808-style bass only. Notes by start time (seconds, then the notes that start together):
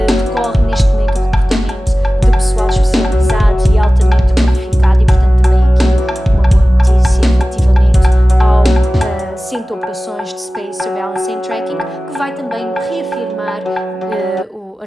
Already playing: F#1
0.62 F#1
0.80 F#1
1.87 F#1
2.15 E1
2.23 F#1
3.12 C#2
3.30 E1
3.65 B1
4.73 B1
5.01 A1
5.08 B1
6.34 B1
6.51 B1
7.59 B1
7.87 A1
7.94 B1
8.94 D2